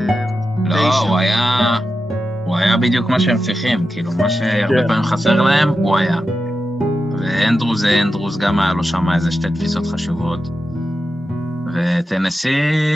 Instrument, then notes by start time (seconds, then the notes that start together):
nylon-string guitar
0.08 A2 F#5
0.56 F#3
1.07 F#3 A3
1.59 A3 D#5
2.10 A2 C#5
2.64 F#3
3.16 F#3 A3
3.69 A3
4.19 A#2 D#5
4.70 E3
5.25 E3 G3 C#5
5.76 G3
6.27 B2 B4
6.80 D#3 G#4
7.35 D#3 A3
7.90 A3 F#4
8.47 E2 E4
9.02 E3
9.59 E3 G#3
10.18 B2
10.75 E3
11.29 B2